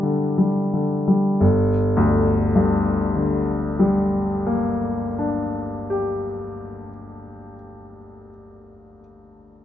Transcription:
0.00 1.37 G2 soft
0.00 0.03 D3 soft
0.00 0.60 D3 soft
0.00 0.38 G3 soft
0.00 1.46 D4 soft
0.00 1.45 E4 soft
0.00 0.70 G4 medium
0.00 0.73 G5 medium
0.38 0.95 G3 soft
0.73 1.29 D3 soft
1.08 1.41 G3 soft
1.40 4.49 G1 medium
1.97 5.06 D2 soft
2.55 5.64 G2 soft
3.15 6.24 D3 soft
3.79 6.88 G3 soft
4.47 7.55 A#3 soft
5.18 8.27 D4 soft
5.90 8.99 G4 soft

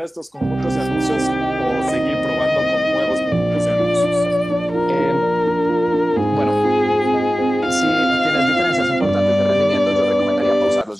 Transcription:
0.41 3.28 C2 soft
0.41 3.35 D#3 soft
0.41 1.90 G4 soft
0.66 1.05 C4 soft
0.90 1.30 D#4 soft
1.16 1.55 C4 soft
1.41 1.80 D#5 soft
1.66 2.04 C4 soft
1.89 2.28 D#4 soft
1.89 3.33 D#5 medium
2.14 2.52 C4 soft
2.38 2.75 D#5 soft
2.61 2.98 C4 soft
2.84 3.22 D#4 soft
3.07 3.31 C4 soft
3.31 6.13 A#1 soft
3.31 6.18 F3 soft
3.31 4.72 D5 medium
3.55 3.93 D4 soft
3.79 4.17 F4 soft
4.03 4.41 D4 soft
4.26 4.65 D5 soft
4.50 4.89 D4 soft
4.73 5.12 F4 soft
4.73 6.17 A#4 medium
4.99 5.37 D4 soft
5.22 5.60 D5 soft
5.46 5.83 D4 soft
5.69 6.07 F4 soft
5.92 6.17 D4 soft
6.16 8.99 G#2 soft
6.16 9.06 C4 soft
6.16 7.64 G#4 medium
6.40 6.80 C4 soft
6.64 7.04 F4 soft
6.89 7.29 C4 soft
7.14 7.53 D#5 soft
7.38 7.77 C4 soft
7.63 8.01 F4 soft
7.63 9.03 F5 medium
7.86 8.24 C4 soft
8.10 8.47 D#5 soft
8.33 8.71 C4 soft
8.56 8.94 F4 soft
8.80 9.03 C4 soft
9.02 10.81 G2 soft
9.02 10.81 B3 soft
9.02 10.40 D5 medium
9.25 9.63 D4 soft
9.49 9.86 G4 soft
9.72 10.09 D4 soft
9.95 10.33 B4 soft
10.19 10.56 D4 soft
10.42 10.79 G4 soft
10.42 10.81 D5 medium
10.65 10.81 D4 soft

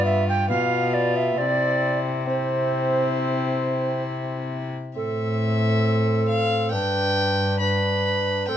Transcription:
0.00 0.51 G2 medium
0.00 0.32 B3 medium
0.00 0.49 F4 medium
0.05 0.27 E5 medium
0.29 0.49 G5 medium
0.49 1.37 B2 medium
0.49 1.39 B3 medium
0.49 1.42 F4 medium
0.49 0.95 F5 medium
0.94 1.18 D5 medium
1.16 1.39 E5 medium
1.37 4.71 C3 medium
1.37 2.26 C4 medium
1.37 2.28 E4 medium
1.37 1.99 D5 loud
2.27 4.59 C4 medium
2.27 4.72 E4 medium
2.27 4.03 C5 medium
4.95 6.74 A2 medium
4.95 6.74 C4 medium
4.95 6.74 A4 medium
4.95 6.25 E5 medium
6.29 6.71 F5 medium
6.72 8.50 G2 medium
6.72 7.59 D4 medium
6.72 7.60 B4 medium
6.72 7.58 G5 medium
7.60 8.46 D4 medium
7.60 8.50 B4 medium
7.60 8.46 B5 medium
8.48 8.56 A2 medium
8.48 8.56 C4 medium
8.48 8.56 A4 medium
8.48 8.56 G5 medium

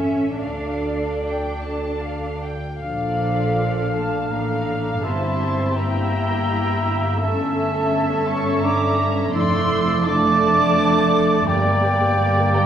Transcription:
0.00 0.42 A1 soft
0.00 0.42 C#4 soft
0.00 0.41 A4 soft
0.00 0.40 E5 soft
0.00 0.41 E5 soft
0.42 2.57 D2 soft
0.42 2.39 D4 soft
0.42 2.57 A4 soft
0.42 2.61 D5 soft
0.42 1.14 F5 soft
1.24 1.61 G5 soft
1.63 2.03 A5 soft
2.04 2.43 F5 soft
2.44 2.83 G5 soft
2.81 4.27 A#1 soft
2.81 4.27 A#2 soft
2.81 3.90 F3 soft
2.81 4.27 D4 soft
2.81 5.01 D4 soft
2.81 4.27 A4 soft
2.81 3.90 D5 soft
2.81 3.95 F5 medium
2.81 4.27 F5 soft
2.81 5.05 F5 soft
3.93 4.31 A3 soft
3.93 4.29 F5 soft
3.93 4.32 A5 medium
4.31 5.03 A1 soft
4.31 5.03 A2 soft
4.31 5.05 A#3 medium
4.31 5.03 D4 soft
4.31 5.03 A4 soft
4.31 5.03 F5 medium
4.31 5.03 F5 soft
4.31 5.03 A#5 medium
5.04 7.18 G1 soft
5.04 7.18 G2 soft
5.04 5.78 C4 medium
5.04 7.18 E4 soft
5.04 5.76 E4 soft
5.04 5.77 G4 soft
5.04 9.07 E5 soft
5.04 5.76 E5 soft
5.04 5.77 A5 medium
5.04 5.78 C6 medium
5.76 7.22 A#3 medium
5.76 7.19 E4 soft
5.76 7.20 G4 soft
5.76 7.19 E5 soft
5.76 7.22 G5 medium
5.76 7.22 A#5 medium
7.22 9.31 G1 soft
7.22 9.31 G2 soft
7.22 8.27 A3 medium
7.22 9.04 C#4 medium
7.22 9.32 C#4 medium
7.22 9.35 A4 soft
7.22 9.31 E5 soft
7.22 8.26 E5 medium
7.22 8.29 A5 medium
8.26 8.62 C#4 medium
8.26 8.63 A5 medium
8.26 8.62 C#6 medium
8.63 9.35 D4 medium
8.63 9.36 A#5 medium
8.63 9.09 D6 medium
9.35 11.44 F1 medium
9.35 11.44 F2 medium
9.35 10.05 A3 medium
9.35 11.44 A3 medium
9.35 10.06 E4 medium
9.35 10.05 A4 medium
9.35 11.44 D5 medium
9.35 10.05 D5 medium
9.35 10.04 C6 medium
9.35 10.08 E6 loud
10.06 11.45 A3 medium
10.06 11.30 D4 loud
10.06 11.45 A4 medium
10.06 11.45 D5 medium
10.06 11.48 A5 medium
10.06 11.49 D6 medium
11.47 12.65 G1 medium
11.47 12.65 G2 medium
11.47 12.53 G3 medium
11.47 11.64 G3 medium
11.47 12.65 A#3 medium
11.47 11.65 G4 medium
11.47 11.65 A#4 soft
11.47 12.65 D5 medium
11.47 12.53 D5 medium
11.47 12.56 G5 medium
11.65 11.84 A#3 medium
11.65 11.84 A#4 medium
11.65 11.84 D5 soft
11.83 12.01 G3 medium
11.83 12.01 G4 medium
11.83 12.02 A#4 medium
12.01 12.19 A#3 soft
12.01 12.19 A#4 soft
12.01 12.19 D5 soft
12.19 12.36 G3 medium
12.19 12.36 G4 medium
12.19 12.36 A#4 medium
12.37 12.55 A#3 soft
12.37 12.55 A#4 soft
12.37 12.55 D5 medium
12.54 12.65 G3 medium
12.54 12.65 A#3 medium
12.54 12.65 G4 medium
12.54 12.65 A#4 medium
12.54 12.65 G5 medium
12.54 12.65 A#5 medium

